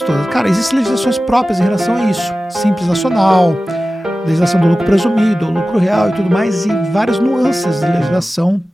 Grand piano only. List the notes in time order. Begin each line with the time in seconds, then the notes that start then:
0.09 G3 G4
0.28 C4 C5
0.66 E4 E5
0.85 G3 G4
1.04 C4 C5
1.42 F4 F5
1.60 G#3 G#4 C5
1.79 F3 F4 F5
1.98 G#3 G#4 C5
2.17 F3 F4 F5
2.55 G#3 G#4 C5
2.92 E3 E4 E5
3.10 E3 E4 E5
3.30 G3 G4 A#4
3.67 E3 E4 E5
4.04 G3 G4 A#4
4.42 F3 F4 F5
4.61 G#3 G#4 C5
4.80 F3 F4 F5
4.99 G#3 G#4 C5
5.17 F3 F4 F5
5.55 G#3 G#4 C5
5.93 E3 E4 E5
6.12 E3 E4 E5
6.31 G3 G4 A#4
6.69 E3 E4 E5
7.07 G3 G4 A#4
7.44 F3 F4 F5
7.63 G#3 G#4 C5
7.82 F3 F4 F5
8.01 G#3 G#4 C5